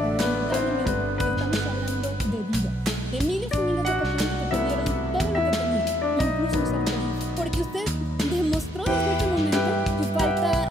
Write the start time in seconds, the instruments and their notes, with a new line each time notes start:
Already playing: fingered electric bass A1, grand piano D3 F#3 A3 D4 E4 F#4 D5 E5 F#5
0.19 grand piano B3 B4, snare, clap, closed hi-hat
0.52 grand piano C4 C5, closed hi-hat
0.85 fingered electric bass G1, grand piano D3 G3 B3 B4, kick, closed hi-hat
1.18 grand piano B3 B4, kick, closed hi-hat
1.37 fingered electric bass G1, snare
1.53 snare, clap, closed hi-hat
1.88 closed hi-hat
2.04 closed hi-hat
2.20 kick, closed hi-hat
2.54 fingered electric bass B1, clap, closed hi-hat
2.86 snare, clap, closed hi-hat
3.20 kick, closed hi-hat
3.51 fingered electric bass A1, grand piano D4 D5, kick, closed hi-hat
3.85 grand piano F#4 F#5, closed hi-hat
4.03 fingered electric bass C2, snare
4.19 snare, clap, closed hi-hat
4.51 fingered electric bass C2, grand piano C3 A3 B3 E4 E5, closed hi-hat
4.70 closed hi-hat
4.86 kick, closed hi-hat
5.20 fingered electric bass E2, kick, clap, closed hi-hat
5.35 grand piano E4 E5
5.53 snare, clap, closed hi-hat
5.87 closed hi-hat
6.02 grand piano D4 D5
6.19 fingered electric bass B1, grand piano D#4 D#5, kick, closed hi-hat
6.52 grand piano D#3 F#3 B3, kick, closed hi-hat
6.69 fingered electric bass B1
6.87 snare, clap, closed hi-hat
7.21 closed hi-hat
7.37 closed hi-hat
7.53 kick, closed hi-hat
7.87 fingered electric bass D#2, clap, closed hi-hat
8.20 snare, clap, closed hi-hat
8.53 kick, closed hi-hat
8.86 fingered electric bass E2, grand piano E3 G4 B4 E5 G5, kick, crash
9.19 kick, closed hi-hat
9.36 fingered electric bass G2, snare
9.52 grand piano G4 B4 E5 G5, snare, clap, closed hi-hat
9.86 fingered electric bass G2, kick, closed hi-hat
10.03 closed hi-hat
10.19 grand piano G4 B4 E5 F#5, kick, closed hi-hat
10.26 grand piano G5
10.37 closed hi-hat
10.53 fingered electric bass B1, kick, closed hi-hat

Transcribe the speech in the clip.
pero lamentablemente estamos hablando de vidas, de miles y miles de personas que perdieron todo lo que tenían, incluso un ser querido, porque usted demostró desde ese momento su falta